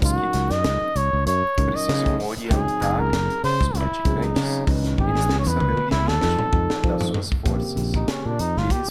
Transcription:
0.00 fretless electric bass C#2, tine electric piano F#3 C#4 D#4 A#4, kick, closed hi-hat
0.05 muted trumpet F#4
0.33 fretless electric bass C#2, snare, closed hi-hat
0.50 fretless electric bass F#2, muted trumpet D#5, snare, closed hi-hat
0.64 fretless electric bass C#2, snare, closed hi-hat
0.82 muted fretless electric bass stroke
0.95 fretless electric bass C#2, muted trumpet C#5, closed hi-hat
1.13 fretless electric bass C#2
1.27 fretless electric bass F#2, muted trumpet C#5, closed hi-hat
1.44 muted fretless electric bass stroke
1.58 fretless electric bass C#2, tine electric piano F#3 C#4 D#4 A#4, kick, closed hi-hat
1.75 muted trumpet D#5, muted fretless electric bass stroke
1.89 fretless electric bass C#3, snare, closed hi-hat
2.06 kick, closed hi-hat
2.20 open hi-hat
2.37 muted fretless electric bass stroke, closed hi-hat
2.50 fretless electric bass C#2, tine electric piano F#3 C4 D#4 G#4, muted trumpet G#4, kick, closed hi-hat
2.68 closed hi-hat
2.82 fretless electric bass F#1, closed hi-hat
2.99 fretless electric bass C#2, muted trumpet A#4
3.13 fretless electric bass F#1, snare, closed hi-hat
3.30 closed hi-hat
3.44 fretless electric bass C#3, muted trumpet C5, snare, open hi-hat
3.61 fretless electric bass C#2, kick, closed hi-hat
3.74 fretless electric bass C#2, muted trumpet E4, closed hi-hat
4.04 fretless electric bass C#2, tine electric piano F#3 C4 D#4 G#4, kick, closed hi-hat
4.22 muted trumpet D#4, closed hi-hat
4.36 fretless electric bass C#3, snare, closed hi-hat
4.53 closed hi-hat
4.67 fretless electric bass C#2, tine electric piano E3 C#4 D#4 B4, kick, open hi-hat
4.84 snare, closed hi-hat
4.98 fretless electric bass G#1, muted trumpet G#4, kick
5.16 snare
5.29 fretless electric bass C#2, snare
5.39 muted trumpet C#5
5.46 fretless electric bass E2, muted trumpet B4, high tom
5.60 fretless electric bass C#2, mid tom
5.77 mid tom
5.91 fretless electric bass C#2, muted trumpet E4, snare
6.08 fretless electric bass D#2, muted trumpet A4, snare
6.20 fretless electric bass F2, tine electric piano F3 C4 D#4 A4, snare
6.39 muted fretless electric bass stroke, mid tom
6.52 fretless electric bass F2, tine electric piano F3 C4 D#4 A4, kick
6.70 muted fretless electric bass stroke, snare
6.84 fretless electric bass F3, kick
7.01 floor tom
7.14 floor tom
7.32 muted fretless electric bass stroke, kick
7.45 fretless electric bass A#1, tine electric piano C#3 A#3 C4 G4, kick, closed hi-hat
7.77 fretless electric bass A#1, closed hi-hat
7.94 muted trumpet D#4, kick
8.08 muted trumpet C#4, muted fretless electric bass stroke, snare, closed hi-hat
8.25 fretless electric bass A#2, muted trumpet D4
8.39 fretless electric bass F2, muted trumpet D#4, closed hi-hat
8.57 fretless electric bass G1, muted trumpet F4, snare
8.70 muted trumpet G4, muted fretless electric bass stroke, kick, closed hi-hat

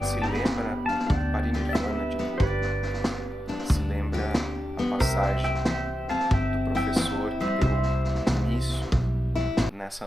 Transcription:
Already playing: fingered electric bass G1, steel-string acoustic guitar G2 B3 D4 G4, upright piano D4 G4 D5, pedal steel guitar D5 G5
0.01 snare
0.22 pedal steel guitar G5 B5, snare
0.34 snare
0.45 steel-string acoustic guitar D3, snare, hi-hat pedal
0.86 steel-string acoustic guitar D4, pedal steel guitar F5 A5, snare
0.99 snare
1.07 fingered electric bass D2, steel-string acoustic guitar G2, pedal steel guitar D5 G5, kick, snare
1.53 steel-string acoustic guitar G4, snare
1.69 pedal steel guitar D5 E5
1.75 steel-string acoustic guitar D3, pedal steel guitar B4, snare, hi-hat pedal
2.18 steel-string acoustic guitar B3, snare
2.38 fingered electric bass G1, steel-string acoustic guitar G2, upright piano D4 G4, pedal steel guitar B4 D5, kick, snare
2.42 upright piano B4
2.61 snare
2.82 snare
2.93 snare
3.04 steel-string acoustic guitar D3, snare, hi-hat pedal
3.47 steel-string acoustic guitar D4, snare
3.58 snare
3.70 fingered electric bass D2, steel-string acoustic guitar G2, kick, snare
4.12 steel-string acoustic guitar G4, snare
4.34 steel-string acoustic guitar D3, snare, hi-hat pedal
4.77 steel-string acoustic guitar B3, snare
4.99 fingered electric bass C2, steel-string acoustic guitar C3, upright piano C4 G4, pedal steel guitar A#4 C5 E5 G5, kick, snare
5.03 upright piano C5
5.22 pedal steel guitar C5, snare
5.43 pedal steel guitar E5 G5, snare
5.54 snare
5.65 steel-string acoustic guitar E3, pedal steel guitar E5 G5, snare, hi-hat pedal
6.08 steel-string acoustic guitar C4, pedal steel guitar F5 A5, snare
6.19 snare
6.31 fingered electric bass G1, steel-string acoustic guitar G2, pedal steel guitar E5 G5, kick, snare
6.74 steel-string acoustic guitar E4, pedal steel guitar E5 G5, snare
6.96 steel-string acoustic guitar E3, pedal steel guitar E5 G5, snare, hi-hat pedal
7.39 steel-string acoustic guitar G3, pedal steel guitar C5 E5, snare
7.59 fingered electric bass C2, steel-string acoustic guitar C3, upright piano E4 G4 C5, kick, snare
7.63 pedal steel guitar C5 E5
7.83 snare
8.04 snare
8.15 snare
8.27 fingered electric bass C2, steel-string acoustic guitar E3, snare, hi-hat pedal
8.69 snare
8.81 snare
8.92 fingered electric bass B1, steel-string acoustic guitar G2, kick, snare
9.35 steel-string acoustic guitar E4, snare
9.57 fingered electric bass A1, steel-string acoustic guitar B2, snare, hi-hat pedal

